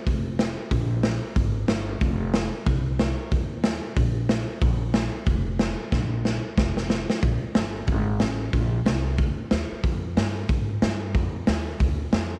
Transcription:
0.07 0.52 F1 medium
0.07 kick loud
0.07 open hi-hat medium
0.39 snare loud
0.39 open hi-hat medium
0.71 1.17 A#1 loud
0.71 kick loud
0.71 open hi-hat medium
1.03 snare loud
1.03 open hi-hat medium
1.36 1.64 G#1 medium
1.36 kick loud
1.36 open hi-hat medium
1.68 1.96 G1 medium
1.68 snare loud
1.68 open hi-hat soft
2.01 2.47 F1 loud
2.01 kick loud
2.01 open hi-hat soft
2.34 snare loud
2.34 open hi-hat medium
2.66 3.12 C2 medium
2.66 kick loud
2.66 open hi-hat soft
2.99 snare loud
2.99 open hi-hat soft
3.31 3.77 D#2 medium
3.31 kick loud
3.31 open hi-hat medium
3.64 snare loud
3.64 open hi-hat medium
3.96 4.42 A#1 loud
3.96 kick loud
3.96 open hi-hat medium
4.29 snare loud
4.29 open hi-hat medium
4.61 5.07 A#1 loud
4.61 kick loud
4.61 open hi-hat soft
4.94 snare loud
4.94 open hi-hat medium
5.26 5.72 F1 medium
5.26 kick loud
5.26 open hi-hat soft
5.59 snare loud
5.59 open hi-hat soft
5.92 6.38 A#1 medium
5.92 kick loud
5.92 snare medium
6.25 snare medium
6.58 7.03 F1 medium
6.58 kick loud
6.58 snare medium
6.77 snare medium
6.90 snare medium
7.10 snare medium
7.22 7.41 A#1 medium
7.22 kick loud
7.22 open hi-hat soft
7.42 muted upright bass stroke soft
7.55 7.87 G1 medium
7.55 snare loud
7.55 open hi-hat soft
7.87 8.19 G#1 medium
7.87 kick loud
7.87 open hi-hat soft
8.20 8.52 A1 medium
8.20 snare loud
8.20 open hi-hat medium
8.53 8.85 A#1 medium
8.53 kick medium
8.53 open hi-hat soft
8.85 9.17 C2 medium
8.85 snare loud
8.85 open hi-hat medium
9.18 9.50 D2 medium
9.18 kick loud
9.18 open hi-hat soft
9.51 9.70 D#2 medium
9.51 snare loud
9.51 open hi-hat medium
9.71 muted upright bass stroke soft
9.83 10.15 F2 medium
9.83 kick loud
9.83 open hi-hat soft
10.17 10.48 G2 loud
10.17 snare loud
10.17 open hi-hat soft
10.49 10.81 G#2 medium
10.49 kick loud
10.49 open hi-hat soft
10.82 11.14 G2 medium
10.82 snare loud
10.82 open hi-hat medium
11.14 11.46 F2 medium
11.14 kick loud
11.14 open hi-hat soft
11.47 11.79 D#2 medium
11.47 snare loud
11.47 open hi-hat medium
11.80 12.12 D2 medium
11.80 kick loud
11.80 open hi-hat medium
12.12 12.39 F2 medium
12.12 snare loud
12.12 open hi-hat soft

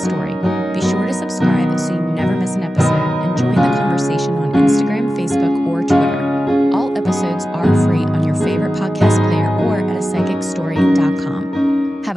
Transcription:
0.03 0.42 F#3 medium
0.03 0.43 C#4 medium
0.03 0.44 D#4 medium
0.03 0.44 A#4 medium
0.43 0.80 F#3 medium
0.43 0.82 C#4 medium
0.43 0.82 D#4 medium
0.43 0.84 A#4 medium
0.81 1.40 F#3 medium
0.81 1.40 B3 medium
0.81 1.40 D#4 medium
0.81 1.39 A#4 medium
1.40 2.20 B2 medium
1.40 2.19 D#3 medium
1.40 2.19 F#3 medium
1.40 2.19 B3 medium
1.40 2.18 D#4 medium
1.40 2.17 A#4 medium
2.18 2.77 F#3 soft
2.18 2.78 B3 medium
2.18 2.78 D#4 soft
2.18 2.77 A#4 medium
2.77 3.36 B2 medium
2.77 3.36 D#3 medium
2.77 3.36 F#3 medium
2.77 3.37 B3 loud
2.77 3.36 D#4 medium
2.77 3.34 A#4 medium
3.36 3.56 F#3 soft
3.36 3.56 B3 soft
3.36 3.56 D#4 medium
3.36 3.55 A#4 medium
3.56 4.53 C#3 medium
3.56 4.55 G#3 medium
3.56 4.53 C#4 medium
3.56 4.53 F4 medium
3.56 4.53 G#4 medium
4.53 5.32 C#3 medium
4.53 5.89 G#3 medium
4.53 5.32 C#4 medium
4.53 5.30 F4 medium
4.53 5.30 G#4 medium
5.30 5.89 C#4 soft
5.30 5.89 F4 medium
5.30 5.89 G#4 medium
5.89 6.48 C#3 medium
5.89 6.48 G#3 medium
5.89 6.48 C#4 loud
5.89 6.47 F4 medium
5.89 6.46 G#4 loud
6.47 7.05 C#4 soft
6.47 7.06 F4 medium
6.47 7.06 G#4 medium
7.05 7.63 F#3 medium
7.05 7.63 B3 medium
7.05 7.63 D#4 medium
7.05 7.62 G#4 medium
7.63 8.43 G#2 medium
7.63 9.00 D#3 medium
7.63 8.43 F#3 medium
7.63 8.41 B3 medium
7.63 8.41 D#4 medium
7.63 8.39 G#4 medium
8.41 9.00 F#3 soft
8.41 9.00 B3 medium
8.41 9.00 D#4 medium
8.41 9.00 G#4 medium
9.00 9.59 G#2 medium
9.00 9.59 D#3 medium
9.00 9.59 F#3 medium
9.00 9.59 B3 loud
9.00 9.58 D#4 medium
9.00 9.57 G#4 loud
9.58 10.15 F#3 soft
9.58 10.17 B3 soft
9.58 10.17 D#4 medium
9.58 10.17 G#4 medium
10.16 10.75 F#3 medium
10.16 10.76 C#4 medium
10.16 10.75 D#4 medium
10.16 10.75 A#4 medium
10.76 12.10 F#3 medium
10.76 11.55 C#4 medium
10.76 11.54 D#4 medium
10.76 11.52 A#4 medium
11.53 12.10 C#4 soft
11.53 12.10 D#4 medium
11.53 12.10 A#4 medium

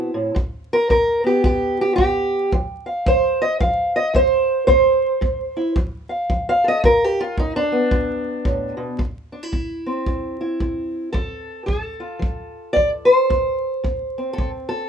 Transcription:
0.00 0.14 B2 medium
0.00 0.35 C4 medium
0.00 0.34 E4 medium
0.14 0.34 A2 medium
0.35 0.85 G2 medium
0.35 kick medium
0.73 0.89 A#4 loud
0.89 1.40 G2 medium
0.89 1.26 A#4 loud
0.89 kick medium
1.24 2.50 B3 medium
1.24 1.44 G4 medium
1.44 1.94 G2 medium
1.44 1.80 G4 loud
1.44 kick medium
1.81 1.94 G4 loud
1.96 2.48 G2 medium
1.96 2.51 G4 loud
1.96 kick medium
2.52 3.02 F3 medium
2.52 kick medium
2.86 3.40 F5 soft
3.06 3.56 F3 medium
3.06 3.40 C5 loud
3.06 kick medium
3.42 3.60 D#5 loud
3.60 4.10 F3 medium
3.60 3.94 F5 medium
3.60 kick medium
3.96 4.15 D#5 medium
4.14 4.64 F3 medium
4.14 4.66 C5 loud
4.14 kick medium
4.67 5.18 C3 medium
4.67 5.75 C5 loud
4.67 kick medium
5.21 5.71 C3 medium
5.21 kick medium
5.57 5.74 E4 medium
5.76 6.26 F3 medium
5.76 kick medium
6.09 6.48 F5 medium
6.30 6.79 F3 medium
6.30 kick medium
6.49 6.66 F5 loud
6.64 6.82 A4 medium
6.64 6.85 D#5 loud
6.83 7.33 G2 medium
6.83 7.04 A#4 loud
6.83 kick medium
7.04 7.21 G4 medium
7.20 7.38 F4 loud
7.37 7.87 G2 medium
7.37 7.56 D#4 loud
7.37 kick medium
7.56 8.99 D4 loud
7.72 8.97 B3 medium
7.91 8.41 G2 medium
7.91 kick medium
8.45 8.77 A2 medium
8.45 kick medium
8.77 8.98 B2 medium
8.98 9.48 C3 medium
8.98 kick medium
9.32 9.43 D4 medium
9.43 10.39 E4 soft
9.52 10.02 C3 medium
9.52 kick medium
9.86 12.00 C4 medium
10.06 10.57 C3 medium
10.06 kick medium
10.41 11.12 E4 medium
10.60 11.10 C3 medium
10.60 kick medium
11.12 11.64 F3 medium
11.12 11.65 A4 loud
11.12 kick medium
11.66 12.17 F3 medium
11.66 13.29 A4 medium
11.66 kick medium
12.00 13.27 F4 soft
12.19 12.71 F3 medium
12.19 kick medium
12.73 13.26 F3 medium
12.73 12.89 D5 loud
12.73 kick medium
13.05 14.33 C5 loud
13.30 13.80 C3 medium
13.30 kick medium
13.84 14.33 C3 medium
13.84 kick medium
14.18 14.88 C4 medium
14.33 14.49 A4 loud
14.38 14.88 C3 medium
14.38 kick medium
14.69 14.88 A4 loud

